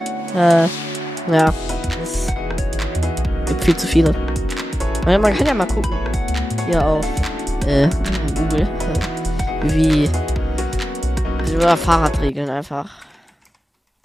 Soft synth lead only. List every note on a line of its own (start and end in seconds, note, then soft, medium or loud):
0.00 0.55 F#5 medium
2.28 2.33 F#5 medium
2.36 2.45 F#5 medium
2.58 2.95 C#5 medium
3.47 3.56 F#4 medium
3.62 3.67 F#4 medium
4.06 4.11 F#4 medium
4.14 4.23 F#4 medium
4.28 4.33 F#4 medium
5.84 5.89 B5 medium
5.91 6.01 B5 medium
6.14 6.50 F#5 loud
6.58 6.77 F#5 medium
6.80 6.90 D5 medium
6.95 7.00 D5 medium
7.03 7.66 F#5 loud
9.39 9.44 F#5 medium
9.47 9.56 F#5 medium
9.69 10.06 C#5 loud
10.58 10.68 F#4 medium
10.73 10.78 F#4 medium
11.17 11.22 F#4 medium
11.25 11.34 F#4 medium
11.40 11.44 F#4 medium
11.47 11.56 F#4 medium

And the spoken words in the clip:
Äh, ja, es gibt viel zu viele. Man, man kann ja mal gucken. Hier auf äh, Google. wie über Fahrradregeln einfach.